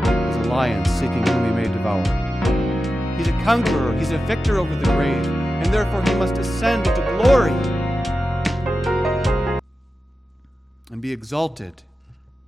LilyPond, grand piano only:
\new Staff \with { instrumentName = "Grand piano" } { \time 6/8 \key ees \dorian \tempo 4. = 50 << { r2. | r2. | r2 r16 <bes' des''>16 <c'' ees''>16 <bes' des''>16~ | <bes' des''>16 r4. <aes' c''>16 <ges' bes'>16 <c'' ees''>16 <aes' c''>16 <f' aes'>16 | } \\ { <ges bes des' f'>4 r8 <bes des' f' ges'>4 r8 | <ges bes c' ees'>4 r8 <ges a c' ees'>4 r8 | <ges bes des' f'>4 r8 <ges bes des' f'>4 r8 | <ges bes c' f'>4 r2 | } >> }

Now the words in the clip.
as a lion seeking whom he may devour. He's a conqueror, he's a victor over the grave, and therefore he must ascend into glory and be exalted